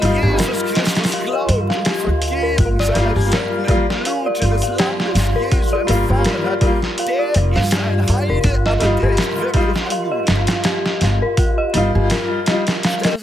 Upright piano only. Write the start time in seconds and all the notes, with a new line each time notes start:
0.01 G3 D#4 F4
2.94 G3 A#3 F4
3.67 G3 A#3 F4
5.87 G3 A#3 F4
6.61 G3 A#3 F4
8.80 G3 D#4 F4
9.53 G3 D#4 F4
11.73 G3 D#4 F4
12.47 G3 D#4
12.51 F4